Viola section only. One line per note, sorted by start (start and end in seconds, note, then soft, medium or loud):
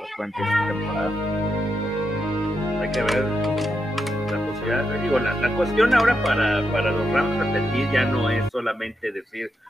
0.37 1.44 D#4 soft
1.48 1.84 C4 soft
1.84 2.19 C#4 soft
2.19 2.55 D#4 soft
2.55 2.90 F4 soft
2.90 3.24 D#4 soft
3.25 3.59 D#4 soft
3.60 3.94 C4 soft
3.93 4.27 C#4 soft
4.27 4.61 D#4 soft
4.62 5.68 F4 soft
5.67 6.01 D#4 soft
6.01 6.35 C#4 soft
6.34 6.68 D#4 soft
6.68 7.69 F4 soft
7.69 8.02 C#4 soft
8.03 8.36 D#4 soft
8.37 8.49 F4 soft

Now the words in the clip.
cuando empieza esta temporada. Hay que ver la posibilidad, digo, la, la cuestión ahora para, para los Rams repetir ya no es solamente decir